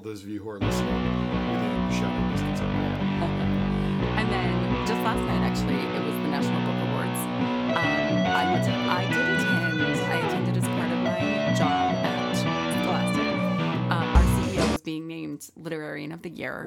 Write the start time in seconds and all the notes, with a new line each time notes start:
0.61 B1 B2 F#3 B3
0.90 B1
1.05 B1
1.31 B1 B2 F#3 B3
1.47 B2
1.76 B1
1.89 B1
2.18 B1
2.31 G1 G2 D3 G3
2.60 G1
2.74 G1
3.00 G2 D3 G3
3.17 G1
3.44 G1
3.59 G1
4.00 B1 B2 F#3 B3
4.29 B1
4.43 B1
4.70 B1 B2 F#3 B3
4.86 B2
5.14 B1
5.29 B1
5.57 B1
5.69 B2 F#3 B3
6.40 B2 F#3 B3
7.40 B2 F#3 B3
7.68 E5, muted distorted electric guitar stroke
7.82 D3 A3 D4
8.10 B2 F#3
8.25 F#3 C#4 F#4 F#5
8.52 B2 F#3 E5
8.67 B2 F#3 B3 D5
8.96 B2 F#3
9.09 E3 B3 E4 B4
9.37 B2 F#3 B3
9.51 B2 F#3
9.79 D3 A3 D4
9.94 B2 F#3
10.22 E3 B3 E4
10.36 B2 F#3
10.63 B2 F#3 B3
10.77 B2 F#3 B3
11.05 E5, muted distorted electric guitar stroke
11.20 D3 A3 D4
11.47 B2 F#3
11.62 F#3 C#4 F#4 F#5
11.89 B2 F#3 E5
12.03 B2 F#3 B3 D5
12.31 B2 F#3
12.45 E3 B3 E4 D5
12.73 B2 F#3 B3
12.88 B2 F#3
13.14 D3 A3 D4
13.30 B2 F#3
13.58 E3 B3 E4
13.73 B2 F#3
14.00 B2 F#3 B3
14.15 B1 B2 F#3 B3, kick, open hi-hat
14.42 muted picked electric bass stroke, muted distorted electric guitar stroke, open hi-hat
14.57 D2 D3 A3 D4, snare, open hi-hat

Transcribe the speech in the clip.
Those of you who are listening within shouting distance of Miami. and then just last night, actually, it was the National Book Awards. Um, Which you attended. I did attend. I attended as part of my job at Scholastic. Uh, our CEO was being named Literarian of the Year.